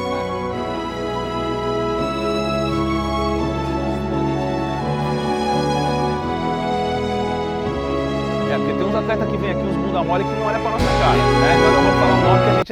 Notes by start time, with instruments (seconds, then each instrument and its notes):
Already playing: felt piano B1 F#2 C#4 F#4, double bass section B1, harp B2 C#4 B4 C#5, cello section B2, french horn section F#3 B4, viola section B3, clarinet F#4, cor anglais B4, violin section C#5 C#6
0.05 felt piano C#4, harp F#5
0.17 viola section F#3 C#4, violin section B4
0.29 felt piano F#4, harp C#5
0.52 felt piano B1, harp B2, french horn section G#3 E4, viola section B3 E4, violin section G#4 E5 B5, clarinet G#4, cor anglais E5
0.77 harp E4, felt piano G#4
0.90 viola section G#3 G#4, violin section B4 G#5
1.01 felt piano E4, harp B4
1.24 felt piano B2, viola section B3 E4, violin section G#4 E5, harp E5
1.48 felt piano E4, harp G#5
1.62 viola section G#3 G#4, violin section B4 G#5
1.74 felt piano G#4, harp E5
1.99 felt piano C#2, double bass section C#2, cello section C#2, harp C#3, viola section E3 E4, violin section E4 C#5 E6
2.24 harp E4, felt piano G#4
2.35 viola section G#3 C#4, violin section G#4 E5
2.47 felt piano E4, harp G#4
2.71 felt piano G#2, viola section E3 E4, violin section E4 C#5 C#6, harp E5
2.94 felt piano E4, harp G#5
3.07 viola section G#3 C#4, violin section G#4 E5
3.17 felt piano G#4, harp E5
3.40 felt piano C#2, harp C#3, french horn section F#3, viola section F#3 E4, clarinet F#4, violin section A4 C#5 A5
3.64 harp E4, felt piano F#4
3.77 viola section A3 C#4, violin section F#4 E5
3.87 felt piano E4, harp A4
4.11 felt piano C#3, viola section F#3 E4, violin section A4 C#5 A5, harp E5
4.35 felt piano E4, harp F#5
4.46 viola section A3 C#4, violin section F#4 E5
4.59 felt piano F#4, harp E5
4.81 felt piano D2, double bass section D2, cello section D2, viola section D3 D4, harp D3, french horn section F#3 B3, violin section D4 B4 G#5, cor anglais B4
5.05 harp D4, felt piano F#4
5.16 viola section F#3 B3, violin section F#4 D5
5.28 felt piano D4, harp B4
5.50 viola section D3 D4, felt piano D3, violin section D4 B4, harp D5
5.75 felt piano D4, harp F#5
5.85 viola section F#3 B3, violin section F#4 D5
5.99 felt piano F#4, harp D5
6.21 double bass section E1, felt piano E2, cello section E2, harp E3, viola section G#3 B3, french horn section G#3 B3, violin section E4 B4 F#5, clarinet G#4
6.47 harp E4, felt piano E4
6.58 viola section E3 G#3, violin section G#4 E5
6.70 felt piano B3, harp B4
6.93 felt piano B2, viola section G#3 B3, violin section E4 B4
7.19 felt piano B3, harp G#5
7.30 viola section E3 G#3, violin section G#4 E5
7.42 felt piano E4, harp B4
7.66 double bass section C#2, felt piano C#2, cello section C#2, harp C#3, viola section G#3 E4, french horn section G#3 C#4, violin section E4 C#5 E5, cor anglais C#5
7.90 harp C#4, felt piano E4
8.03 viola section E3 C#4, violin section G#4 E5
8.15 felt piano C#4, harp G#4
8.40 felt piano G#2, viola section G#3 E4, violin section E4 C#5, harp C#5
8.67 felt piano C#4
8.78 viola section E3 C#4, violin section G#4 D#5 E5
8.92 felt piano E4, harp C#5
9.18 felt piano C#2, harp C#3, french horn section A3 C#4, viola section A3 E4, clarinet A4, violin section C#5
9.45 harp C#4, felt piano E4
9.59 viola section E3 C#4, violin section A4 E5
9.73 felt piano C#4, harp A4
10.00 felt piano C#3, viola section A3 E4 A4, violin section C#5 A5, harp C#5
10.28 felt piano C#4, harp E5
10.40 viola section E3 C#4, violin section A4 E5
10.54 felt piano E4, harp C#5
10.78 double bass section B1, felt piano B1, cello section B2, harp B2, timpani B2, french horn section F#3 C#4, violin section B3 F#4 G#5, viola section G#4, clarinet B4, cor anglais C#5, flute C#6, concert bass drum, crash
10.96 violin section C#4 B4
11.04 harp C#4, felt piano F#4
11.15 violin section B3 F#4
11.28 felt piano C#4, harp B4
11.32 violin section C#4 B4
11.51 felt piano F#2, violin section B3 F#4, cor anglais B4, harp C#5
11.69 violin section C#4 B4
11.77 felt piano C#4, harp F#5
11.88 violin section B3 F#4
12.01 felt piano F#4, harp C#5
12.07 violin section C#4 B4 E5, viola section E4
12.22 felt piano B1, harp B2, timpani B2, french horn section E3 G#3, violin section B3 E4 F#5, viola section F#4, cor anglais G#4, clarinet C#5, flute E6
12.43 violin section G#3 G#4
12.48 harp E3, felt piano E4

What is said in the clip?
cara muito humilde também. Eu tenho que enaltecer ele porque é uma pessoa extremamente educada, diferente de muitos atletas por aí. E eu lembro que. É, porque tem uns atletas que vêm aqui, uns bunda mole, que não olham pra nossa cara, né? Nós não vamos falar um nome que a gente